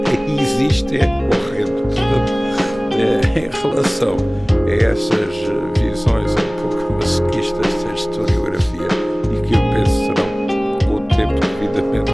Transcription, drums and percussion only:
0.06 snare loud
0.06 clap loud
0.06 closed hi-hat medium
0.39 shaker medium
0.70 kick medium
0.70 closed hi-hat loud
1.01 kick medium
1.01 closed hi-hat medium
1.01 shaker medium
1.32 snare loud
1.32 clap medium
1.32 closed hi-hat medium
1.66 shaker soft
1.96 closed hi-hat medium
2.27 closed hi-hat medium
2.27 shaker medium
2.58 snare loud
2.58 clap loud
2.58 closed hi-hat medium
2.92 shaker medium
3.23 kick medium
3.23 closed hi-hat loud
3.55 closed hi-hat medium
3.55 shaker medium
3.85 snare loud
3.85 clap medium
3.85 closed hi-hat medium
4.18 shaker soft
4.49 kick loud
4.49 closed hi-hat medium
4.80 kick loud
4.80 closed hi-hat medium
4.80 shaker medium
5.11 snare loud
5.11 clap medium
5.11 closed hi-hat medium
5.45 shaker medium
5.75 kick medium
5.75 closed hi-hat loud
6.06 kick medium
6.06 closed hi-hat medium
6.06 shaker medium
6.38 snare loud
6.38 clap loud
6.38 closed hi-hat medium
6.71 shaker soft
7.01 closed hi-hat medium
7.33 closed hi-hat medium
7.33 shaker medium
7.64 snare loud
7.64 clap loud
7.64 closed hi-hat medium
7.97 shaker medium
8.28 kick medium
8.28 closed hi-hat loud
8.59 kick medium
8.59 closed hi-hat medium
8.59 shaker medium
8.90 snare loud
8.90 clap medium
8.90 closed hi-hat medium
9.23 shaker soft
9.54 kick loud
9.54 closed hi-hat medium
9.85 kick loud
9.85 closed hi-hat medium
9.85 shaker medium
10.16 snare loud
10.16 clap loud
10.16 closed hi-hat medium
10.50 shaker medium
10.80 kick medium
10.80 closed hi-hat loud
11.12 kick medium
11.12 closed hi-hat medium
11.12 shaker medium
11.43 snare loud
11.43 clap medium
11.43 closed hi-hat medium
11.76 shaker soft
12.07 closed hi-hat medium

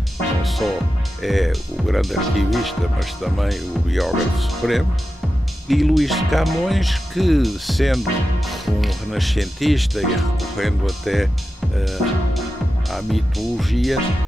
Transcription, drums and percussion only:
0.07 open hi-hat medium
0.31 kick loud
0.56 open hi-hat medium
0.81 kick loud
1.05 open hi-hat medium
1.30 kick loud
1.54 open hi-hat medium
1.79 kick loud
2.04 open hi-hat medium
2.28 kick loud
2.53 open hi-hat medium
2.77 kick loud
3.02 open hi-hat medium
3.27 kick loud
3.51 open hi-hat medium
3.76 kick loud
4.00 open hi-hat medium
4.25 kick loud
4.49 open hi-hat medium
4.74 kick loud
4.99 open hi-hat medium
5.23 kick loud
5.48 open hi-hat medium
5.72 kick loud
5.97 open hi-hat medium
6.22 kick loud
6.46 open hi-hat medium
6.71 kick loud
6.95 open hi-hat medium
7.20 kick loud
7.45 open hi-hat medium
7.69 kick loud
7.94 open hi-hat medium
8.18 kick loud
8.43 open hi-hat medium
8.67 kick loud
8.92 open hi-hat medium
9.17 kick loud
9.41 open hi-hat medium
9.66 kick loud
9.90 open hi-hat medium
10.15 kick loud
10.40 open hi-hat medium
10.64 kick loud
10.89 open hi-hat medium
11.13 kick loud
11.38 open hi-hat medium
11.63 kick loud
11.87 open hi-hat medium
12.12 kick loud
12.36 open hi-hat medium
12.61 kick loud
12.86 open hi-hat medium
13.10 kick loud
13.35 open hi-hat medium
13.59 kick loud
13.84 open hi-hat medium
14.09 kick loud

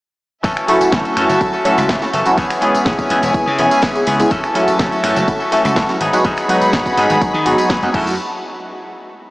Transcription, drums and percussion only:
0.44 kick loud
0.44 closed hi-hat medium
0.44 tambourine medium
0.57 finger snap medium
0.57 tambourine soft
0.68 open hi-hat loud
0.81 closed hi-hat medium
0.81 tambourine medium
0.92 kick loud
0.92 snare loud
0.92 closed hi-hat medium
0.92 tambourine medium
1.05 closed hi-hat soft
1.05 tambourine soft
1.17 finger snap medium
1.17 open hi-hat loud
1.30 closed hi-hat medium
1.30 tambourine medium
1.41 kick loud
1.41 closed hi-hat medium
1.53 tambourine soft
1.65 open hi-hat loud
1.78 closed hi-hat medium
1.78 tambourine medium
1.89 kick loud
1.89 snare loud
1.89 closed hi-hat medium
1.89 tambourine medium
2.02 snare soft
2.02 closed hi-hat soft
2.02 tambourine soft
2.13 open hi-hat loud
2.25 closed hi-hat medium
2.25 tambourine medium
2.38 kick loud
2.38 closed hi-hat medium
2.38 tambourine medium
2.50 finger snap medium
2.50 open hi-hat medium
2.50 tambourine soft
2.62 open hi-hat loud
2.75 closed hi-hat medium
2.75 tambourine medium
2.86 kick loud
2.86 snare loud
2.86 closed hi-hat medium
2.86 tambourine medium
2.99 kick medium
2.99 closed hi-hat soft
2.99 tambourine soft
3.10 open hi-hat loud
3.23 closed hi-hat medium
3.23 tambourine medium
3.34 kick loud
3.34 closed hi-hat medium
3.34 tambourine medium
3.47 tambourine soft
3.59 open hi-hat loud
3.71 closed hi-hat medium
3.71 tambourine medium
3.82 kick loud
3.82 snare loud
3.82 closed hi-hat medium
3.82 tambourine medium
3.95 closed hi-hat soft
3.95 tambourine soft
4.07 open hi-hat loud
4.19 closed hi-hat medium
4.19 tambourine medium
4.31 kick loud
4.31 closed hi-hat medium
4.31 tambourine medium
4.44 finger snap medium
4.44 tambourine soft
4.55 open hi-hat loud
4.68 closed hi-hat medium
4.68 tambourine medium
4.79 kick loud
4.79 snare loud
4.79 closed hi-hat medium
4.79 tambourine medium
4.92 closed hi-hat soft
4.92 tambourine soft
5.04 finger snap medium
5.04 open hi-hat loud
5.16 closed hi-hat soft
5.16 tambourine medium
5.28 kick loud
5.28 closed hi-hat medium
5.28 tambourine medium
5.40 tambourine soft
5.52 open hi-hat loud
5.65 closed hi-hat medium
5.65 tambourine medium
5.76 kick loud
5.76 snare loud
5.76 closed hi-hat medium
5.76 tambourine medium
5.89 snare soft
5.89 closed hi-hat soft
5.89 tambourine soft
6.01 open hi-hat loud
6.13 closed hi-hat medium
6.13 tambourine medium
6.24 kick loud
6.24 closed hi-hat medium
6.24 tambourine medium
6.37 finger snap medium
6.37 open hi-hat medium
6.37 tambourine soft
6.49 open hi-hat loud
6.61 closed hi-hat soft
6.61 tambourine medium
6.73 kick loud
6.73 snare loud
6.73 closed hi-hat medium
6.73 tambourine medium
6.86 kick medium
6.86 closed hi-hat soft
6.86 tambourine soft
6.98 open hi-hat loud
7.10 closed hi-hat medium
7.10 tambourine medium
7.21 kick loud
7.21 closed hi-hat medium
7.21 tambourine medium
7.34 tambourine soft
7.46 open hi-hat loud
7.58 closed hi-hat soft
7.58 tambourine medium
7.70 kick loud
7.70 snare loud
7.70 closed hi-hat medium
7.82 closed hi-hat soft
7.82 tambourine soft
7.94 kick loud
7.94 crash medium
8.07 tambourine medium

